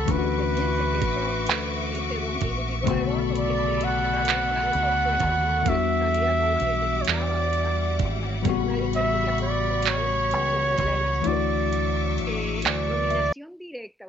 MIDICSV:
0, 0, Header, 1, 6, 480
1, 0, Start_track
1, 0, Tempo, 930233
1, 41, Time_signature, 6, 3, 24, 8
1, 6877, End_track
2, 0, Start_track
2, 0, Title_t, "String section"
2, 0, Program_c, 0, 48
2, 0, Note_on_c, 0, 85, 82
2, 43, Note_on_c, 0, 76, 73
2, 44, Note_on_c, 0, 66, 74
2, 44, Note_on_c, 0, 86, 82
2, 1468, Note_off_c, 0, 66, 0
2, 1468, Note_off_c, 0, 76, 0
2, 1468, Note_off_c, 0, 86, 0
2, 1483, Note_on_c, 0, 83, 76
2, 1484, Note_on_c, 0, 69, 70
2, 1485, Note_on_c, 0, 74, 72
2, 2899, Note_off_c, 0, 85, 0
2, 2908, Note_off_c, 0, 69, 0
2, 2908, Note_off_c, 0, 83, 0
2, 2909, Note_off_c, 0, 74, 0
2, 2922, Note_on_c, 0, 78, 63
2, 2923, Note_on_c, 0, 76, 67
2, 2923, Note_on_c, 0, 86, 84
2, 2924, Note_on_c, 0, 55, 79
2, 4347, Note_off_c, 0, 76, 0
2, 4347, Note_off_c, 0, 86, 0
2, 4358, Note_on_c, 0, 83, 73
2, 4359, Note_on_c, 0, 85, 83
2, 5781, Note_off_c, 0, 78, 0
2, 5782, Note_off_c, 0, 55, 0
2, 5785, Note_off_c, 0, 83, 0
2, 5786, Note_off_c, 0, 85, 0
2, 5798, Note_on_c, 0, 85, 70
2, 5800, Note_on_c, 0, 76, 68
2, 5800, Note_on_c, 0, 86, 75
2, 5801, Note_on_c, 0, 54, 76
2, 6877, Note_off_c, 0, 54, 0
2, 6877, Note_off_c, 0, 76, 0
2, 6877, Note_off_c, 0, 85, 0
2, 6877, Note_off_c, 0, 86, 0
2, 6877, End_track
3, 0, Start_track
3, 0, Title_t, "Flugelhorn"
3, 0, Program_c, 1, 56
3, 0, Note_on_c, 1, 69, 92
3, 56, Note_on_c, 1, 71, 89
3, 64, Note_off_c, 1, 69, 0
3, 1008, Note_off_c, 1, 71, 0
3, 1744, Note_on_c, 1, 74, 90
3, 1979, Note_on_c, 1, 78, 110
3, 1987, Note_off_c, 1, 74, 0
3, 2934, Note_on_c, 1, 76, 114
3, 2942, Note_off_c, 1, 78, 0
3, 3620, Note_on_c, 1, 73, 52
3, 3628, Note_off_c, 1, 76, 0
3, 3655, Note_on_c, 1, 74, 93
3, 3663, Note_off_c, 1, 73, 0
3, 4188, Note_off_c, 1, 74, 0
3, 4623, Note_on_c, 1, 76, 112
3, 4836, Note_off_c, 1, 76, 0
3, 4861, Note_on_c, 1, 74, 93
3, 5099, Note_on_c, 1, 73, 112
3, 5107, Note_off_c, 1, 74, 0
3, 5815, Note_on_c, 1, 74, 93
3, 5823, Note_off_c, 1, 73, 0
3, 6348, Note_off_c, 1, 74, 0
3, 6535, Note_on_c, 1, 74, 115
3, 6877, Note_off_c, 1, 74, 0
3, 6877, End_track
4, 0, Start_track
4, 0, Title_t, "Tine electric piano"
4, 0, Program_c, 2, 4
4, 0, Control_c, 2, 64, 127
4, 28, Note_on_c, 2, 52, 63
4, 37, Note_on_c, 2, 57, 53
4, 44, Note_on_c, 2, 61, 57
4, 48, Control_c, 2, 64, 0
4, 53, Note_on_c, 2, 62, 49
4, 61, Note_on_c, 2, 65, 48
4, 85, Note_off_c, 2, 65, 0
4, 96, Note_on_c, 2, 66, 70
4, 149, Control_c, 2, 64, 127
4, 1454, Note_off_c, 2, 52, 0
4, 1458, Note_off_c, 2, 57, 0
4, 1462, Note_off_c, 2, 61, 0
4, 1465, Note_on_c, 2, 50, 74
4, 1467, Note_off_c, 2, 62, 0
4, 1474, Note_on_c, 2, 57, 67
4, 1482, Note_on_c, 2, 59, 67
4, 1488, Note_off_c, 2, 66, 0
4, 1489, Control_c, 2, 64, 0
4, 1491, Note_on_c, 2, 49, 60
4, 1499, Note_on_c, 2, 66, 78
4, 1575, Control_c, 2, 64, 127
4, 2892, Note_off_c, 2, 50, 0
4, 2897, Note_off_c, 2, 57, 0
4, 2901, Note_off_c, 2, 59, 0
4, 2905, Note_off_c, 2, 49, 0
4, 2905, Note_on_c, 2, 52, 67
4, 2909, Note_off_c, 2, 66, 0
4, 2913, Note_on_c, 2, 54, 44
4, 2922, Note_on_c, 2, 59, 60
4, 2928, Control_c, 2, 64, 0
4, 2931, Note_on_c, 2, 62, 53
4, 2940, Note_on_c, 2, 66, 75
4, 2948, Note_on_c, 2, 55, 55
4, 2950, Note_off_c, 2, 54, 0
4, 3018, Control_c, 2, 64, 127
4, 4332, Note_off_c, 2, 52, 0
4, 4341, Note_off_c, 2, 59, 0
4, 4345, Note_off_c, 2, 62, 0
4, 4347, Note_on_c, 2, 52, 66
4, 4350, Note_off_c, 2, 55, 0
4, 4350, Note_off_c, 2, 66, 0
4, 4356, Note_on_c, 2, 55, 68
4, 4365, Note_on_c, 2, 59, 65
4, 4367, Control_c, 2, 64, 0
4, 4373, Note_on_c, 2, 60, 58
4, 4382, Note_on_c, 2, 66, 84
4, 4400, Note_off_c, 2, 60, 0
4, 4407, Note_on_c, 2, 49, 73
4, 4448, Control_c, 2, 64, 127
4, 5773, Note_off_c, 2, 52, 0
4, 5778, Note_off_c, 2, 55, 0
4, 5782, Note_off_c, 2, 59, 0
4, 5788, Note_on_c, 2, 52, 66
4, 5791, Note_off_c, 2, 66, 0
4, 5797, Note_on_c, 2, 57, 59
4, 5803, Note_off_c, 2, 49, 0
4, 5804, Note_on_c, 2, 64, 56
4, 5807, Control_c, 2, 64, 0
4, 5813, Note_on_c, 2, 62, 50
4, 5822, Note_on_c, 2, 66, 70
4, 5889, Control_c, 2, 64, 127
4, 6743, Note_off_c, 2, 64, 0
4, 6748, Note_off_c, 2, 62, 0
4, 6752, Note_off_c, 2, 66, 0
4, 6763, Note_on_c, 2, 76, 66
4, 6876, Note_off_c, 2, 76, 0
4, 6877, Note_off_c, 2, 52, 0
4, 6877, Note_off_c, 2, 57, 0
4, 6877, End_track
5, 0, Start_track
5, 0, Title_t, "Fingered electric bass"
5, 0, Program_c, 3, 33
5, 44, Note_on_c, 3, 38, 91
5, 529, Note_off_c, 3, 38, 0
5, 529, Note_on_c, 3, 33, 84
5, 768, Note_off_c, 3, 33, 0
5, 768, Note_on_c, 3, 38, 80
5, 1224, Note_off_c, 3, 38, 0
5, 1251, Note_on_c, 3, 34, 80
5, 1465, Note_off_c, 3, 34, 0
5, 1485, Note_on_c, 3, 35, 99
5, 2422, Note_off_c, 3, 35, 0
5, 2450, Note_on_c, 3, 38, 79
5, 2665, Note_off_c, 3, 38, 0
5, 2690, Note_on_c, 3, 39, 86
5, 2905, Note_off_c, 3, 39, 0
5, 2924, Note_on_c, 3, 40, 89
5, 3382, Note_off_c, 3, 40, 0
5, 3410, Note_on_c, 3, 35, 83
5, 3625, Note_off_c, 3, 35, 0
5, 3651, Note_on_c, 3, 40, 80
5, 4132, Note_on_c, 3, 32, 84
5, 4139, Note_off_c, 3, 40, 0
5, 4346, Note_off_c, 3, 32, 0
5, 4364, Note_on_c, 3, 33, 102
5, 5333, Note_off_c, 3, 33, 0
5, 5333, Note_on_c, 3, 37, 75
5, 5546, Note_off_c, 3, 37, 0
5, 5570, Note_on_c, 3, 37, 82
5, 5785, Note_off_c, 3, 37, 0
5, 5811, Note_on_c, 3, 38, 97
5, 6291, Note_off_c, 3, 38, 0
5, 6291, Note_on_c, 3, 33, 80
5, 6530, Note_off_c, 3, 33, 0
5, 6530, Note_on_c, 3, 38, 74
5, 6877, Note_off_c, 3, 38, 0
5, 6877, End_track
6, 0, Start_track
6, 0, Title_t, "Drums"
6, 41, Note_on_c, 9, 36, 99
6, 41, Note_on_c, 9, 42, 68
6, 93, Note_off_c, 9, 36, 0
6, 93, Note_off_c, 9, 42, 0
6, 293, Note_on_c, 9, 42, 54
6, 345, Note_off_c, 9, 42, 0
6, 524, Note_on_c, 9, 42, 49
6, 525, Note_on_c, 9, 36, 86
6, 576, Note_off_c, 9, 36, 0
6, 576, Note_off_c, 9, 42, 0
6, 756, Note_on_c, 9, 42, 77
6, 776, Note_on_c, 9, 39, 125
6, 808, Note_off_c, 9, 42, 0
6, 828, Note_off_c, 9, 39, 0
6, 1006, Note_on_c, 9, 42, 47
6, 1058, Note_off_c, 9, 42, 0
6, 1242, Note_on_c, 9, 42, 51
6, 1246, Note_on_c, 9, 36, 88
6, 1293, Note_off_c, 9, 42, 0
6, 1298, Note_off_c, 9, 36, 0
6, 1481, Note_on_c, 9, 36, 115
6, 1481, Note_on_c, 9, 42, 74
6, 1532, Note_off_c, 9, 36, 0
6, 1532, Note_off_c, 9, 42, 0
6, 1731, Note_on_c, 9, 42, 60
6, 1783, Note_off_c, 9, 42, 0
6, 1964, Note_on_c, 9, 42, 53
6, 2016, Note_off_c, 9, 42, 0
6, 2193, Note_on_c, 9, 42, 74
6, 2213, Note_on_c, 9, 39, 127
6, 2245, Note_off_c, 9, 42, 0
6, 2265, Note_off_c, 9, 39, 0
6, 2442, Note_on_c, 9, 42, 49
6, 2494, Note_off_c, 9, 42, 0
6, 2681, Note_on_c, 9, 42, 51
6, 2685, Note_on_c, 9, 36, 91
6, 2733, Note_off_c, 9, 42, 0
6, 2736, Note_off_c, 9, 36, 0
6, 2920, Note_on_c, 9, 36, 110
6, 2920, Note_on_c, 9, 42, 73
6, 2971, Note_off_c, 9, 42, 0
6, 2972, Note_off_c, 9, 36, 0
6, 3171, Note_on_c, 9, 42, 59
6, 3222, Note_off_c, 9, 42, 0
6, 3404, Note_on_c, 9, 42, 48
6, 3456, Note_off_c, 9, 42, 0
6, 3636, Note_on_c, 9, 42, 79
6, 3656, Note_on_c, 9, 39, 124
6, 3687, Note_off_c, 9, 42, 0
6, 3707, Note_off_c, 9, 39, 0
6, 3885, Note_on_c, 9, 42, 49
6, 3937, Note_off_c, 9, 42, 0
6, 4123, Note_on_c, 9, 42, 52
6, 4126, Note_on_c, 9, 36, 92
6, 4175, Note_off_c, 9, 42, 0
6, 4178, Note_off_c, 9, 36, 0
6, 4360, Note_on_c, 9, 42, 75
6, 4361, Note_on_c, 9, 36, 112
6, 4412, Note_off_c, 9, 36, 0
6, 4412, Note_off_c, 9, 42, 0
6, 4609, Note_on_c, 9, 42, 58
6, 4661, Note_off_c, 9, 42, 0
6, 4841, Note_on_c, 9, 42, 50
6, 4893, Note_off_c, 9, 42, 0
6, 5070, Note_on_c, 9, 42, 75
6, 5090, Note_on_c, 9, 39, 121
6, 5121, Note_off_c, 9, 42, 0
6, 5141, Note_off_c, 9, 39, 0
6, 5321, Note_on_c, 9, 42, 53
6, 5372, Note_off_c, 9, 42, 0
6, 5561, Note_on_c, 9, 42, 51
6, 5565, Note_on_c, 9, 36, 86
6, 5612, Note_off_c, 9, 42, 0
6, 5617, Note_off_c, 9, 36, 0
6, 5801, Note_on_c, 9, 42, 65
6, 5852, Note_off_c, 9, 42, 0
6, 6051, Note_on_c, 9, 42, 60
6, 6102, Note_off_c, 9, 42, 0
6, 6285, Note_on_c, 9, 42, 49
6, 6337, Note_off_c, 9, 42, 0
6, 6513, Note_on_c, 9, 42, 79
6, 6533, Note_on_c, 9, 39, 121
6, 6565, Note_off_c, 9, 42, 0
6, 6585, Note_off_c, 9, 39, 0
6, 6761, Note_on_c, 9, 42, 48
6, 6813, Note_off_c, 9, 42, 0
6, 6877, End_track
0, 0, End_of_file